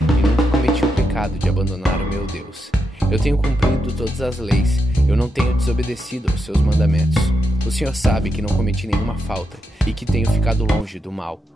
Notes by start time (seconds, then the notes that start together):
0.09 B1, kick, snare
0.24 snare
0.39 snare
0.54 snare
0.68 snare
0.83 snare
0.97 E1, kick, closed hi-hat
1.24 closed hi-hat
1.41 F#1, closed hi-hat
1.67 closed hi-hat
1.85 E1, kick, cross-stick, closed hi-hat
2.12 closed hi-hat
2.29 closed hi-hat
2.56 closed hi-hat
2.74 kick, closed hi-hat
3.00 F#1, closed hi-hat
3.18 G#1, closed hi-hat
3.44 cross-stick, closed hi-hat
3.62 E1, kick, cross-stick, closed hi-hat
3.89 closed hi-hat
4.07 closed hi-hat
4.32 closed hi-hat
4.51 B1, kick, closed hi-hat
4.78 closed hi-hat
4.95 C#2, closed hi-hat
5.21 closed hi-hat
5.39 B1, kick, cross-stick, closed hi-hat
5.67 closed hi-hat
5.83 closed hi-hat
6.11 closed hi-hat
6.28 kick, closed hi-hat
6.54 C#2, closed hi-hat
6.72 D#2, closed hi-hat
6.98 closed hi-hat
7.16 B1, kick, cross-stick, closed hi-hat
7.43 closed hi-hat
7.61 closed hi-hat
7.86 closed hi-hat
8.04 E1, kick, closed hi-hat
8.32 closed hi-hat
8.48 F#1, closed hi-hat
8.74 closed hi-hat
8.93 E1, kick, cross-stick, closed hi-hat
9.20 closed hi-hat
9.36 closed hi-hat
9.63 closed hi-hat
9.81 kick, closed hi-hat
10.07 F#1, closed hi-hat
10.25 G#1, closed hi-hat
10.51 closed hi-hat
10.69 E1, kick, cross-stick, closed hi-hat